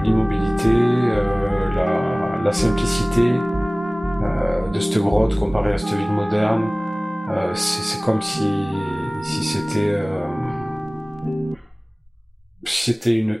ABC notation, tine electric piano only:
X:1
M:4/4
L:1/16
Q:"Swing 16ths" 1/4=83
K:Fm
V:1 name="Tine electric piano"
[F,A,EG]2 [F,G,A,EG]6- [F,G,A,EG] z [F,A,EG]4 [F,G,A,EG]2- | [F,G,A,EG] z [F,A,EG]6- [F,A,EG] z [F,A,EG]4- [F,A,EG] z | [F,A,Eg]3 [F,A,Eg]6- [F,A,Eg] z4 [E,B,CG]2- | [E,B,CG]2 z [E,B,CE]6- [E,B,CE] z4 [E,B,CG]2 |]